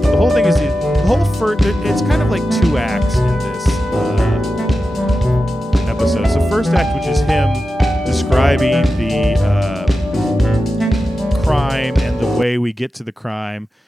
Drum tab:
HH |x-xx-xxxx-xx--ox|x-xx-xxxxxxx-xox|x-xx-xxxx-xx-xxx|x-xx--xxx-xx--ox|
SD |----o--o----o---|----o-------o---|----o--o----o---|----o-------o---|
BD |o---o--oo---o---|o---o--oo---o---|o---o--oo---o---|o---o--oo---o---|

HH |x-xx--xxx-xx--ox|xxxx-xxxxxxx--ox|
SD |----o-------o---|----o-------o---|
BD |o---o--oo---o---|o---o--oo---o---|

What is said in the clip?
But the whole thing is the the whole first. It's kind of like two acts in this uh, episode. So the first act, which is him describing the uh, crime and the way we get to the crime,